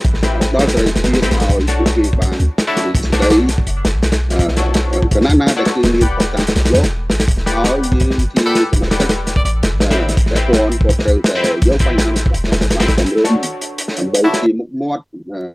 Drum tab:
HH |x-x-x-xxxxxxxxxx|x-x-x-x-x-x-x-x-|x-xxx-x-x-x-xx-x|x-x-x-x-x-x-x-x-|
SD |-oo-o-oooooooooo|-oo-o----o--o-o-|-oooo-o---o-oo-o|-oo-o----o--o-o-|
BD |o---------------|o------oo-------|o------o--------|o------oo-------|

HH |x-x-x-xxxxxx--xx|x-x-x-x-x-x-x-x-|x-xxx-x-x-x-xx-x|x-x-x-x-x-x-x-x-|
SD |oo--o-oooooo--oo|-oo-o----o--o-o-|-oooo-o---o-oo-o|-oo-o----o--o-o-|
BD |--o-------------|o------oo-------|o------o--------|o------oo-------|

HH |x-x-x-x-x-xxxxxx|x-x-x-x-x-x-x-x-|
SD |-o--o-o--ooooooo|-oo------o----o-|
BD |o-o----o--------|----------------|